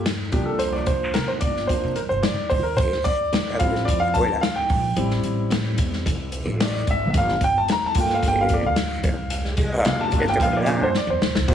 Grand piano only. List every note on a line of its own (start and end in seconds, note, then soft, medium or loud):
0.32 1.68 F3 medium
0.32 1.68 A#3 medium
0.32 1.68 D4 medium
0.32 0.47 G4 medium
0.46 0.60 A4 medium
0.59 0.74 C5 medium
0.73 0.87 D5 medium
0.87 1.13 C5 medium
1.14 1.29 A#4 medium
1.28 1.33 C5 medium
1.41 1.70 D5 medium
1.67 1.94 F3 soft
1.67 1.94 A#3 soft
1.67 1.94 D4 medium
1.67 1.97 C5 medium
1.96 2.01 A#4 medium
2.09 2.24 C5 medium
2.23 2.52 D5 medium
2.49 2.65 C5 medium
2.63 2.78 A#4 medium
2.77 3.03 C5 loud
3.04 3.56 D5 loud
3.59 4.38 F3 medium
3.59 4.38 C4 medium
3.59 4.39 E4 medium
3.59 3.88 F5 medium
3.85 3.99 D5 loud
4.00 4.15 F5 loud
4.14 4.43 A5 medium
4.41 4.54 F5 medium
4.56 5.06 G5 medium
4.96 7.10 G3 medium
4.96 7.11 C4 soft
4.96 7.11 E4 medium
6.62 6.89 D5 medium
6.90 7.08 E5 medium
7.10 7.16 E5 medium
7.18 7.41 F5 loud
7.44 7.57 G5 loud
7.58 7.70 A5 medium
7.72 7.84 A#5 loud
7.86 7.97 A5 loud
7.97 8.74 A3 medium
7.97 8.74 A#3 medium
7.97 8.74 F4 medium
7.97 8.12 G5 medium
8.14 8.26 F5 medium
8.28 8.39 G5 medium
8.41 8.53 F5 medium
8.54 8.65 D5 medium
8.66 9.43 F5 medium
9.86 10.63 A#3 medium
9.86 10.63 D4 medium
9.86 10.64 F4 medium
9.86 10.00 F5 loud
10.01 10.28 A5 medium
10.29 10.42 G5 medium
10.43 10.55 F5 loud
10.56 10.83 D5 medium
10.67 10.91 A#3 medium
10.67 10.92 D4 soft
10.67 10.92 F4 soft
10.83 10.96 C5 medium
10.97 11.09 D5 medium
11.10 11.47 C5 medium
11.48 11.53 A#3 medium
11.48 11.53 F4 medium
11.48 11.53 G4 medium
11.48 11.53 C5 medium